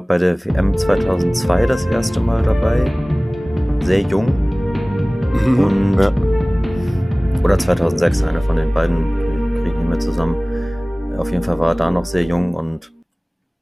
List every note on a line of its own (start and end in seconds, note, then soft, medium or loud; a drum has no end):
0.50 0.60 F1 loud
0.50 2.37 C3 medium
0.50 4.24 A3 medium
0.50 2.35 A3 medium
0.50 2.35 C4 medium
0.50 4.24 F4 medium
0.50 2.35 F4 medium
0.50 2.35 A4 medium
0.50 kick loud
0.50 closed hi-hat medium
0.74 0.84 F1 loud
0.74 1.47 A4 medium
0.74 closed hi-hat medium
0.85 0.95 F1 medium
0.97 1.07 F1 loud
0.97 snare loud
0.97 closed hi-hat medium
1.09 1.19 F2 loud
1.21 1.31 F1 loud
1.21 closed hi-hat medium
1.21 mid tom medium
1.44 1.67 C5 loud
1.44 kick loud
1.44 closed hi-hat medium
1.56 1.66 F1 loud
1.68 2.12 C5 loud
1.68 closed hi-hat medium
1.80 1.90 F2 medium
1.92 2.02 F1 loud
1.92 snare loud
1.92 closed hi-hat medium
2.03 mid tom medium
2.15 2.26 F2 loud
2.15 kick loud
2.15 closed hi-hat medium
2.39 2.49 D2 loud
2.39 6.13 D3 medium
2.39 4.24 A3 medium
2.39 4.24 D4 medium
2.39 4.24 F4 medium
2.39 4.24 A4 medium
2.39 3.06 D5 loud
2.39 kick loud
2.39 closed hi-hat medium
2.63 2.73 D2 loud
2.63 kick loud
2.63 closed hi-hat medium
2.74 2.85 D2 loud
2.86 2.96 D2 loud
2.86 snare loud
2.86 closed hi-hat medium
2.98 3.08 D3 medium
3.10 3.20 D2 loud
3.10 closed hi-hat medium
3.10 mid tom medium
3.34 closed hi-hat medium
3.45 3.56 D2 medium
3.57 kick medium
3.57 closed hi-hat medium
3.69 3.79 D3 loud
3.81 3.91 D2 loud
3.81 snare loud
3.81 closed hi-hat medium
3.92 mid tom medium
4.04 4.14 D3 loud
4.04 closed hi-hat medium
4.28 4.38 G1 loud
4.28 6.13 A#3 medium
4.28 6.15 A#3 medium
4.28 6.13 D4 medium
4.28 6.15 G4 medium
4.28 6.13 G4 medium
4.28 6.13 A#4 medium
4.28 kick loud
4.28 closed hi-hat medium
4.52 4.62 G1 loud
4.52 5.25 A#4 loud
4.52 closed hi-hat medium
4.63 4.74 G1 medium
4.75 4.85 G1 loud
4.75 snare loud
4.75 closed hi-hat medium
4.87 4.97 G2 loud
4.99 5.09 G1 loud
4.99 closed hi-hat medium
4.99 mid tom medium
5.22 5.44 C5 loud
5.22 kick loud
5.22 closed hi-hat medium
5.34 5.44 G1 medium
5.46 5.90 A#4 medium
5.46 closed hi-hat medium
5.58 5.68 G2 loud
5.70 5.80 G1 loud
5.70 snare loud
5.70 closed hi-hat medium
5.81 mid tom medium
5.93 6.04 G2 loud
5.93 kick loud
5.93 closed hi-hat medium
6.17 6.27 F1 loud
6.17 8.04 C3 medium
6.17 8.02 A3 medium
6.17 8.04 A3 medium
6.17 8.02 C4 medium
6.17 8.04 F4 medium
6.17 8.02 F4 medium
6.17 6.84 A4 loud
6.17 8.02 A4 medium
6.17 kick loud
6.17 closed hi-hat medium
6.40 6.51 F1 loud
6.40 kick loud
6.40 closed hi-hat medium
6.52 6.62 F1 loud
6.64 6.74 F1 loud
6.64 snare loud
6.64 closed hi-hat medium
6.76 6.86 F2 loud
6.88 6.98 F1 loud
6.88 closed hi-hat medium
6.88 mid tom medium
7.11 kick loud
7.11 closed hi-hat medium
7.23 7.33 F1 loud
7.35 kick medium
7.35 closed hi-hat medium
7.47 7.57 F2 loud
7.59 7.69 F1 loud
7.59 snare loud
7.59 closed hi-hat medium
7.70 mid tom medium
7.82 7.92 F2 loud
7.82 closed hi-hat medium
8.06 12.39 G1 loud
8.06 12.39 D3 medium
8.06 12.39 A#3 medium
8.06 12.39 D4 medium
8.06 12.39 G4 medium
8.06 12.40 G4 medium
8.06 12.39 A#4 medium
8.06 kick loud
8.06 crash medium
8.77 cross-stick medium